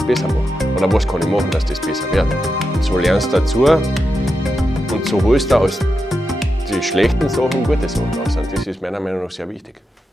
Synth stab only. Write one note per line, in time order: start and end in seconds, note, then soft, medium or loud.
0.00 0.12 D#3 medium
0.00 0.12 G3 medium
0.00 0.13 C4 medium
0.00 0.13 G4 medium
0.15 2.09 D#3 medium
0.15 2.10 G3 medium
0.15 2.10 C4 medium
0.15 2.11 G4 medium
2.13 2.57 D#3 medium
2.13 2.57 G3 medium
2.13 2.58 C4 medium
2.13 2.58 G4 medium
2.59 3.93 D#3 medium
2.59 3.94 G3 medium
2.59 3.95 C4 medium
2.59 3.95 G4 medium
3.96 4.10 D#3 medium
3.96 4.10 G3 medium
3.96 4.11 C4 medium
3.96 4.11 A#4 medium
4.14 4.55 D#3 medium
4.14 4.55 G3 medium
4.14 4.55 C4 medium
4.14 4.56 G4 medium
4.58 5.02 F3 medium
4.58 5.03 G#3 medium
4.58 5.03 C4 medium
4.58 5.03 G4 medium
5.04 6.99 F3 medium
5.04 7.00 G#3 medium
5.04 7.00 C4 medium
5.09 7.01 G4 medium
7.03 7.47 F3 medium
7.03 7.47 A#3 medium
7.03 7.48 D4 medium
7.03 7.48 G4 medium
7.50 8.63 F3 medium
7.50 8.63 A#3 medium
7.50 8.63 D4 medium
7.54 8.63 G4 medium